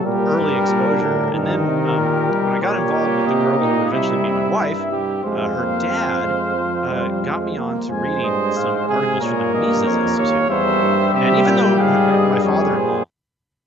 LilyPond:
<<
  \new Staff \with { instrumentName = "Cornet" } { \time 4/4 \key ees \major \tempo 4 = 92 bes'2 bes'2 | \key f \minor des''4 ees''4 e''4 e''8 r8 | f''2.~ f''8 r8 | aes''8 ees''8 f''8 aes''8 des''8 ees''8 des''8 f''8 |
e''4 e''8 g''8 f''8 ees''8 des''8 c''8 | }
  \new Staff \with { instrumentName = "Trumpet" } { \time 4/4 \key ees \major g'4 d'4 ees'4 g'4 | \key f \minor g'4. ees'8 e'4. g'8 | c''2.~ c''8 r8 | c''4. aes'8 bes'4. des''8 |
c''4 g'4 aes'4 aes'4 | }
  \new Staff \with { instrumentName = "Trombone" } { \clef bass \time 4/4 \key ees \major g4. d8 ees4. g8 | \key f \minor bes2 g4. r8 | aes8 bes8 c'8 aes8 f8 g8 aes8 bes8 | aes2 bes2 |
g1 | }
  \new Staff \with { instrumentName = "Euphonium" } { \clef bass \time 4/4 \key ees \major bes,8 g,8 bes,8 a,8 g,8 c8 bes,8 r8 | \key f \minor bes,4 c8 bes,8 c8 c8 g,4 | f,2.~ f,8 r8 | f,8 g,8 aes,8 c8 bes,8 g,8 f,8 ees,8 |
e,8 g,8 c8 bes,8 aes,8 g,8 f,8 bes,8 | }
>>